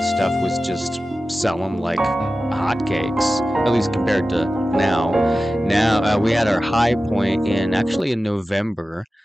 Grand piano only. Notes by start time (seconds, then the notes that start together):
Already playing: F2 A3 D#4 F4 C5
0.20 C3
0.50 C5
0.81 F4
1.11 D#4
1.40 F4
1.71 A3
1.98 C#2 C#5 F#5 A#5 C#6
2.20 G#2
2.40 C4
2.60 F4
2.80 D#4
2.99 C4
3.17 D#4 C5 F5 G#5 C6
3.38 F4
3.55 C#2 A#4 D#5 F#5 A#5
3.77 G#2
3.96 C4
4.16 F4
4.35 D#4
4.56 C4
4.73 D#4 G#4 C#5 F5 G#5
4.94 F4
5.13 D#2 F4 A#4 C#5 F5
5.35 A#2
5.53 A#3
5.73 D#4
5.92 C#4
6.12 A#3
6.32 C#4
6.51 D#4
6.70 D#2
6.90 A#2
7.10 A#3
7.29 D#4
7.51 C#4
7.71 A#3
7.94 C#4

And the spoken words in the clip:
Stuff was just selling like hotcakes, at least compared to now. Now uh, we had our high point in actually in November.